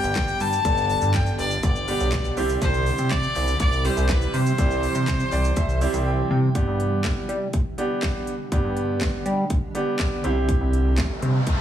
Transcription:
Already playing: B2 D3 G3 B3 D4 G4 G5
0.04 G1, shaker
0.15 kick, snare, clap, closed hi-hat, shaker
0.28 shaker
0.40 G2 A5, open hi-hat, shaker
0.53 shaker
0.65 G1 G3 B3 D4 A4, kick, closed hi-hat, shaker
0.77 shaker
0.90 open hi-hat, shaker
1.02 G2, shaker
1.14 G5, kick, snare, clap, closed hi-hat, shaker
1.26 shaker
1.39 G1 D5, open hi-hat, shaker
1.51 shaker
1.63 G1 D5, kick, closed hi-hat, shaker
1.76 shaker
1.88 G3 B3 D4 G4, open hi-hat, shaker
2.00 B1, shaker
2.12 kick, snare, clap, closed hi-hat, shaker
2.25 shaker
2.37 C2 C3 E3 G3 C4 E4 G4, open hi-hat, shaker
2.49 shaker
2.62 C2 C5, kick, closed hi-hat, shaker
2.74 shaker
2.86 open hi-hat, shaker
2.98 C3, shaker
3.11 D5, kick, snare, clap, closed hi-hat, shaker
3.23 shaker
3.35 C2, clap, open hi-hat, shaker
3.48 shaker
3.60 C2 D5, kick, closed hi-hat, shaker
3.73 shaker
3.85 G3 C4 E4 G4 C5, open hi-hat, shaker
3.97 C2, shaker
4.09 B4, kick, snare, clap, closed hi-hat, shaker
4.22 shaker
4.34 C3 C5, open hi-hat, shaker
4.46 shaker
4.58 C2 G3 C4 E4 G4, kick, closed hi-hat, shaker
4.71 shaker
4.83 open hi-hat, shaker
4.95 C3, shaker
5.07 kick, snare, clap, closed hi-hat, shaker
5.20 shaker
5.32 C2 D5, clap, open hi-hat, shaker
5.44 shaker
5.56 C2 E5, kick, closed hi-hat, shaker
5.69 shaker
5.81 G3 C4 E4 G4 E5, open hi-hat, shaker
5.94 C2, shaker
6.06 G5
6.31 C3 G5
6.55 G2 B2 D3 G3 B3 D4 G4, kick, closed hi-hat
6.67 G2
6.80 closed hi-hat
7.04 kick, snare, clap, closed hi-hat
7.29 G3, closed hi-hat
7.53 kick, closed hi-hat
7.78 B3 D4 G4, closed hi-hat
8.03 kick, snare, clap, closed hi-hat
8.27 closed hi-hat
8.52 G2 B3 D4 G4, kick, closed hi-hat
8.64 G2
8.77 closed hi-hat
9.01 kick, snare, clap, closed hi-hat
9.26 G3, closed hi-hat
9.50 kick, closed hi-hat
9.75 B3 D4 G4, closed hi-hat
9.99 kick, snare, clap, closed hi-hat
10.24 C2 C3 E3 C4 E4 G4, closed hi-hat
10.49 kick, closed hi-hat, riser
10.61 C2
10.73 closed hi-hat
10.98 kick, snare, clap, closed hi-hat
11.22 C3, closed hi-hat
11.47 kick, closed hi-hat

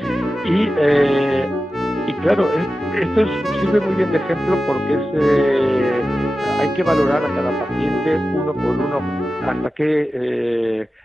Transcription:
0.01 B1 C#5
0.10 B4
0.16 C#5
0.22 D4 F#4 A4
0.35 B4
0.44 F#2 A4
0.65 D4 F#4 G#4
0.77 F#4
0.85 B1 G#4
0.95 F#4
1.04 D4 G#4
1.08 F#4
1.30 F#2
1.50 D4 F#4
1.72 B1 A4
1.95 D4 F#4 G#4
2.17 F#2 F#4
2.38 D4 F#4 A4
2.58 B1 G#4
2.68 F#4
2.79 F#2 D4 F#4 G#4
3.00 A4
3.04 F2
3.24 D2 D4 F#4 B4
3.44 C#2 C#5
3.52 D5
3.56 C#5
3.65 C#4 F4 A4
3.81 B4
3.87 G#1 A4
4.07 C#4 F4
4.11 G#4
4.23 F#4
4.32 C#2 G#4
4.50 C#4 F4
4.73 G#1
4.91 C#4 F4
5.15 C#2 C#5
5.35 C#4 F4
5.40 A4
5.51 B4
5.59 G#1 A4
5.77 C#4 F4
5.81 G#4
5.92 F#4
6.00 C#2 G#4
6.08 A4
6.18 G#4
6.22 C#4 F4 A4
6.37 G#4
6.44 G#1
6.63 C#4 F4
6.85 B1 C#5
7.06 D4 F#4 A4
7.20 B4
7.26 F#2 A4
7.48 D4 F#4 G#4
7.61 F#4
7.69 B1 G#4
7.92 D4 F#4
8.11 F#2
8.33 D4 F#4
8.55 B1 A4
8.75 D4 F#4 G#4
8.98 F#2 F#4
9.17 D4 F#4 A4
9.40 B1 G#4
9.51 F#4
9.61 D4 F#4 G#4

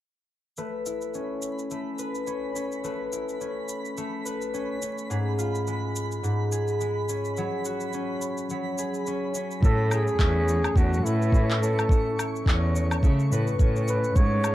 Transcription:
0.56 A3 B4 B5, shaker
0.86 E4, shaker
1.01 shaker
1.14 C#4, shaker
1.42 shaker
1.59 shaker
1.71 A3, shaker
1.99 B4, shaker
2.15 shaker
2.27 C#4, shaker
2.55 C#4, shaker
2.72 shaker
2.84 A3 B4, shaker
3.12 E4, shaker
3.29 shaker
3.41 C#4, shaker
3.69 shaker
3.85 shaker
3.97 A3, shaker
4.26 B4, shaker
4.41 shaker
4.54 C#4, shaker
4.82 C#4, shaker
4.98 shaker
5.10 G#2 G#4, shaker
5.38 F4, shaker
5.55 shaker
5.67 G#3, shaker
5.96 shaker
6.12 shaker
6.23 G#2, shaker
6.52 G#4, shaker
6.68 shaker
6.81 G#3, shaker
7.09 C#4, shaker
7.25 shaker
7.37 F#3 G#4, shaker
7.65 F#4, shaker
7.80 shaker
7.93 C#4, shaker
8.21 shaker
8.37 shaker
8.50 F#3, shaker
8.78 G#4, shaker
8.94 shaker
9.06 C#4, shaker
9.35 C#4, shaker
9.51 shaker
9.62 A2 A3 A4 C#6, kick, shaker
9.91 E4 G#4, low woodblock, shaker
10.07 shaker
10.19 E2 C#4, kick, clap, shaker
10.48 shaker
10.64 low woodblock, shaker
10.75 E2 A3 F#4, kick, shaker
10.94 shaker
11.04 A2 E4 B4, shaker
11.22 shaker
11.32 C#4, kick, shaker
11.51 clap, shaker
11.62 E4 A4, shaker
11.79 low woodblock, shaker
11.89 A3, kick, shaker
12.18 E4, low woodblock, shaker
12.36 shaker
12.46 E2 C#4, kick, clap, shaker
12.76 shaker
12.91 low woodblock, shaker
13.03 C#3 A3, kick, shaker
13.20 shaker
13.31 A2 B4, shaker
13.47 shaker
13.59 A2 C#4, kick, shaker
13.76 shaker
13.88 E4 B4, shaker
14.04 shaker
14.16 G#2 C#5, kick, shaker
14.44 F4, low woodblock, shaker

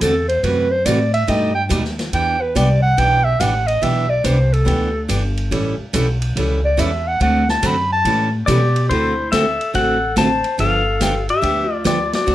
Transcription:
0.01 E2 D3 A3 C4 F#4 A4, kick, hi-hat pedal, ride
0.28 C5, ride
0.43 F#2 C3 E3 A3 E4 F#4 B4, kick, ride
0.71 C5
0.86 A2 C3 E3 A3 E4 F#4 D5, kick, hi-hat pedal, ride
1.14 E5, ride
1.27 G2 B2 G3 A3 D#4 G4 D#5, kick, ride
1.55 G5
1.69 D#2 B2 G3 A3 D#4 G4, kick, hi-hat pedal, ride
1.85 snare
1.99 snare, ride
2.13 E2 E3 B3 D4 G4 G5, kick, ride
2.41 B4
2.55 C2 E3 B3 D4 G4 D5, kick, hi-hat pedal, ride
2.82 F#5
2.97 B1 E3 B3 D4 G4 G5, kick, ride
3.24 E5
3.40 A1 E3 B3 D4 G4 F#5, kick, hi-hat pedal, ride
3.67 D#5, ride
3.82 B1 E3 B3 D4 G4 E5, kick, ride
4.10 D5
4.24 C2 E3 B3 D4 G4 C5, kick, hi-hat pedal, ride
4.53 A4, ride
4.65 D2 E3 B3 D4 G4, kick, ride
5.08 G1 E3 B3 D4 G4, kick, hi-hat pedal, ride
5.37 ride
5.51 A1 E3 G3 C#4 E4 A4, kick, ride
5.79 muted upright bass stroke
5.93 B1 E3 G3 C#4 E4 A4, kick, hi-hat pedal, ride
6.22 ride
6.36 C#2 E3 G3 C#4 E4 A4, kick, ride
6.65 D5
6.77 E2 E3 G3 C#4 E4 A4 E5, kick, hi-hat pedal, ride
7.08 F#5
7.20 D2 D3 A3 C4 F#4 A4 F#5, kick, ride
7.49 A5, snare
7.62 F#2 D3 A3 C4 F#4 A4 B5, kick, hi-hat pedal, ride
7.93 A5
8.05 A2 E3 G3 C#4 E4 A4, kick, ride
8.46 B2 E3 G3 C#4 E4 G4 A4 D5, kick, hi-hat pedal, ride
8.76 ride
8.89 D2 D3 A3 C4 E4 F#4 A4 C5, kick, ride
9.32 D3 A3 C4 F#4 A4 E5, kick, snare, hi-hat pedal, ride
9.61 ride
9.73 A1 D3 A3 C4 F#4 A4 F#5, kick, ride
10.16 D3 A3 C4 F#4 A4 C5 A5, kick, snare, hi-hat pedal, ride
10.44 ride
10.58 G1 D3 F3 B3 D4 G4 A4 F5, kick, ride
11.00 D3 F3 B3 D4 G4, kick, snare, hi-hat pedal, ride
11.29 G4 E5, ride
11.41 D2 D3 F3 B3 D4 G4, kick, ride
11.70 F4
11.74 D5
11.84 D3 F3 B3 D4 F4 G4 D5, kick, snare, hi-hat pedal, ride
12.13 F#4 D5, snare, ride
12.26 D2 D3 A3 C4 F#4 A4, kick, ride

